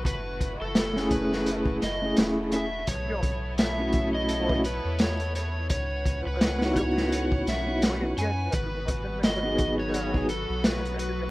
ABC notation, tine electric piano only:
X:1
M:4/4
L:1/16
Q:"Swing 16ths" 1/4=85
K:G#phr
V:1 name="Tine electric piano"
z4 z [A,CEG]4- [A,CEG] z [A,CEG]3 [A,CEG] z | z4 z [A,CEF]4 [A,CEF] z6 | z4 z [B,DEF]4- [B,DEF] z [B,DEF] z [B,DEF] z2 | z4 z [B,DFG]4 [B,DFG] z6 |]